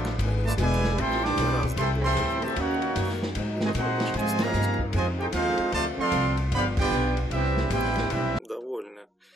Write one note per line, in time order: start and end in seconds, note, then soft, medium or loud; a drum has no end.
0.00 0.18 A1 loud
0.00 0.97 D3 medium
0.00 0.19 F3 medium
0.00 0.19 A3 medium
0.00 0.20 B3 loud
0.00 0.19 D4 medium
0.00 0.19 F4 medium
0.00 0.20 F4 medium
0.00 0.20 A4 medium
0.00 0.20 D5 loud
0.05 snare soft
0.18 0.57 G#1 loud
0.18 0.46 E3 medium
0.18 0.98 G#3 medium
0.18 0.47 B3 medium
0.18 0.47 D4 medium
0.18 2.55 E4 medium
0.18 ride medium
0.23 0.48 G#4 medium
0.44 0.51 A3 medium
0.44 0.51 F4 medium
0.44 0.52 B4 medium
0.44 0.52 D5 medium
0.44 0.52 A5 loud
0.58 0.97 E1 loud
0.58 0.95 B2 medium
0.58 0.96 D3 medium
0.58 0.85 E3 medium
0.58 0.95 G#3 medium
0.58 0.86 B3 medium
0.58 0.86 D4 medium
0.58 0.97 E4 loud
0.58 0.86 G#4 medium
0.58 0.97 B4 medium
0.58 0.97 D5 medium
0.58 0.97 G#5 loud
0.58 hi-hat pedal medium
0.58 ride medium
0.84 snare medium
0.97 1.36 A1 medium
0.97 1.25 A2 soft
0.97 1.21 E3 loud
0.97 1.22 G3 medium
0.97 2.55 G3 medium
0.97 1.26 G3 medium
0.97 2.55 A3 medium
0.97 1.23 C4 loud
0.97 2.55 C4 medium
0.97 1.26 C4 medium
0.97 1.24 A4 loud
0.97 1.24 E5 loud
0.97 1.24 G5 loud
0.97 1.24 C6 loud
0.97 ride medium
1.02 1.27 E4 medium
1.12 snare soft
1.22 1.62 E3 loud
1.22 1.63 G3 loud
1.22 1.63 D4 loud
1.22 1.63 C5 loud
1.22 1.64 G5 loud
1.22 1.64 A5 loud
1.22 1.63 D6 loud
1.22 snare soft
1.37 1.76 B1 loud
1.37 1.65 A2 medium
1.37 1.65 G3 medium
1.37 1.66 C4 medium
1.37 1.66 E4 medium
1.37 hi-hat pedal medium
1.37 ride medium
1.63 kick medium
1.63 ride medium
1.76 2.15 C2 loud
1.76 2.04 A2 medium
1.76 1.88 E3 medium
1.76 1.88 G3 medium
1.76 2.05 G3 medium
1.76 1.88 C4 medium
1.76 2.05 C4 medium
1.76 1.90 A4 medium
1.76 1.90 E5 medium
1.76 1.90 G5 medium
1.76 1.90 C6 loud
1.76 ride medium
1.80 2.06 E4 medium
2.01 2.39 E3 medium
2.01 2.39 G3 medium
2.01 2.39 C4 loud
2.01 2.40 A4 loud
2.01 2.40 E5 loud
2.01 2.40 G5 loud
2.01 2.40 C6 loud
2.16 2.55 D2 loud
2.16 2.44 A2 medium
2.16 2.44 G3 medium
2.16 2.44 C4 medium
2.16 2.45 E4 medium
2.16 hi-hat pedal medium
2.16 ride medium
2.41 2.56 C3 medium
2.41 2.56 E3 medium
2.41 2.56 A3 medium
2.41 2.57 G4 medium
2.41 2.58 C5 medium
2.41 2.57 E5 medium
2.41 2.57 A5 loud
2.41 ride medium
2.56 2.95 D#2 medium
2.56 3.35 C#3 medium
2.56 2.83 D#3 medium
2.56 3.98 F#3 medium
2.56 3.12 A#3 medium
2.56 3.35 A#3 medium
2.56 2.84 A#3 medium
2.56 3.12 C#4 medium
2.56 2.84 C#4 medium
2.56 3.98 D#4 medium
2.56 3.13 D#4 medium
2.56 3.11 F#4 medium
2.56 3.13 A#4 medium
2.56 3.13 C#5 medium
2.56 3.13 F#5 loud
2.56 ride medium
2.60 2.85 F#4 medium
2.82 ride medium
2.96 3.34 F#2 loud
2.96 3.23 D#3 medium
2.96 3.23 A#3 medium
2.96 3.24 C#4 medium
2.96 3.24 F#4 medium
2.96 hi-hat pedal medium
2.96 ride medium
3.09 snare soft
3.23 snare medium
3.35 3.74 G#2 medium
3.35 3.62 G#2 medium
3.35 3.98 C3 medium
3.35 3.63 F#3 medium
3.35 3.98 G#3 medium
3.35 3.63 C4 medium
3.35 3.64 D#4 medium
3.35 ride medium
3.61 3.68 C3 medium
3.61 3.68 D#3 medium
3.61 3.68 G#3 medium
3.61 3.70 F#4 medium
3.61 3.70 C5 medium
3.61 3.70 D#5 medium
3.61 3.70 G#5 medium
3.61 snare medium
3.74 4.02 G#2 medium
3.74 4.13 A#2 medium
3.74 4.02 F#3 medium
3.74 4.13 C4 medium
3.74 4.03 C4 medium
3.74 4.13 D#4 medium
3.74 4.03 D#4 medium
3.74 4.13 F#4 medium
3.74 4.13 G#4 medium
3.74 4.13 F#5 loud
3.74 hi-hat pedal medium
3.74 ride medium
3.78 4.14 C5 medium
4.00 snare medium
4.00 ride medium
4.14 4.53 G#2 medium
4.14 5.71 C3 medium
4.14 4.39 C3 medium
4.14 4.41 C#3 medium
4.14 5.71 F3 medium
4.14 4.42 F3 medium
4.14 4.39 F3 medium
4.14 4.40 G#3 medium
4.14 6.50 C4 medium
4.14 4.42 C4 medium
4.14 5.71 D#4 medium
4.14 4.41 F4 medium
4.14 4.41 D#5 medium
4.14 4.41 G#5 loud
4.14 ride medium
4.18 4.43 D#4 medium
4.18 4.41 C5 medium
4.39 4.80 C3 medium
4.39 4.80 F3 medium
4.39 4.80 A#3 medium
4.39 snare medium
4.39 ride medium
4.43 4.81 G#4 loud
4.43 4.81 D#5 loud
4.43 4.81 F5 loud
4.43 4.81 A#5 loud
4.53 4.92 G2 loud
4.53 4.81 C#3 medium
4.53 4.82 F3 medium
4.53 4.82 C4 medium
4.53 4.82 D#4 medium
4.53 hi-hat pedal medium
4.79 kick medium
4.93 5.32 F2 medium
4.93 5.05 C3 medium
4.93 5.20 C#3 soft
4.93 5.06 F3 medium
4.93 5.21 F3 soft
4.93 5.05 G#3 medium
4.93 5.21 C4 medium
4.93 5.07 F4 medium
4.93 5.07 C5 medium
4.93 5.07 D#5 medium
4.93 5.07 G#5 loud
4.93 ride medium
4.97 5.22 D#4 medium
5.19 5.27 D#4 medium
5.19 5.25 G4 medium
5.19 5.27 G#4 medium
5.19 5.27 C5 medium
5.19 5.26 G5 medium
5.32 5.56 D#2 loud
5.32 5.60 C#3 medium
5.32 5.60 F3 medium
5.32 5.70 G#3 medium
5.32 5.70 C4 medium
5.32 5.61 C4 medium
5.32 5.71 D#4 medium
5.32 5.61 D#4 medium
5.32 5.70 F4 medium
5.32 5.71 G#4 medium
5.32 5.71 C5 loud
5.32 5.71 F5 loud
5.32 hi-hat pedal medium
5.32 ride medium
5.58 muted upright bass stroke soft
5.58 ride medium
5.72 5.96 D2 medium
5.72 5.84 C3 medium
5.72 7.29 D3 medium
5.72 5.99 D3 medium
5.72 5.84 F3 medium
5.72 6.51 A3 medium
5.72 5.84 A3 medium
5.72 6.00 C4 medium
5.72 7.29 F4 medium
5.72 5.85 F4 medium
5.72 6.00 F4 medium
5.72 5.85 C5 loud
5.72 5.85 D5 loud
5.72 5.85 A5 loud
5.72 ride medium
5.76 6.01 A4 medium
5.98 6.35 F3 loud
5.98 6.35 A3 medium
5.98 6.35 C4 loud
5.98 6.36 A4 loud
5.98 6.36 D5 loud
5.98 6.36 F5 loud
5.98 6.36 C6 loud
5.98 muted upright bass stroke soft
6.12 6.50 C2 loud
6.12 6.39 D3 medium
6.12 6.40 C4 medium
6.12 6.40 F4 medium
6.12 6.40 A4 medium
6.12 hi-hat pedal medium
6.12 ride medium
6.37 ride medium
6.51 6.90 G1 loud
6.51 6.79 G2 medium
6.51 6.64 D3 medium
6.51 6.64 F3 medium
6.51 6.79 F3 medium
6.51 8.39 G3 medium
6.51 6.64 B3 medium
6.51 6.80 B3 medium
6.51 8.39 D4 medium
6.51 6.65 G4 medium
6.51 6.66 B5 loud
6.51 ride medium
6.55 6.80 D4 medium
6.55 6.66 D5 medium
6.55 6.66 F5 medium
6.77 7.15 B3 medium
6.77 7.14 D4 loud
6.77 7.15 F4 medium
6.77 7.15 G4 loud
6.77 7.15 B4 loud
6.77 7.15 D5 loud
6.77 7.15 G5 loud
6.77 kick loud
6.77 crash medium
6.91 7.30 B1 loud
6.91 7.19 G2 medium
6.91 7.19 F3 medium
6.91 7.19 B3 medium
6.91 7.20 D4 medium
6.91 hi-hat pedal medium
7.17 ride medium
7.30 7.69 C2 medium
7.30 7.58 C3 soft
7.30 8.39 E3 medium
7.30 7.68 G3 medium
7.30 7.59 G3 medium
7.30 7.59 B3 medium
7.30 7.68 C4 medium
7.30 7.69 C4 loud
7.30 7.68 E4 medium
7.30 8.39 E4 loud
7.30 7.69 G4 medium
7.30 7.69 B4 medium
7.30 7.69 E5 loud
7.30 ride medium
7.35 7.60 E4 medium
7.57 snare medium
7.70 8.09 A1 loud
7.70 8.07 B2 medium
7.70 7.97 C3 medium
7.70 7.98 G3 medium
7.70 7.98 B3 medium
7.70 8.07 E4 medium
7.70 8.08 E4 medium
7.70 7.98 E4 medium
7.70 8.07 G4 medium
7.70 8.08 B4 medium
7.70 8.08 C5 medium
7.70 8.08 G5 loud
7.70 hi-hat pedal medium
7.70 ride medium
7.84 snare soft
7.96 snare medium
7.96 ride medium
8.10 8.39 B1 medium
8.10 8.37 C3 medium
8.10 8.39 G3 medium
8.10 8.37 G3 soft
8.10 8.38 B3 medium
8.10 8.39 C4 medium
8.10 8.39 E4 medium
8.10 8.38 E4 medium
8.10 8.39 G4 medium
8.10 8.39 B4 medium
8.10 8.39 E5 loud
8.10 ride medium
8.35 snare soft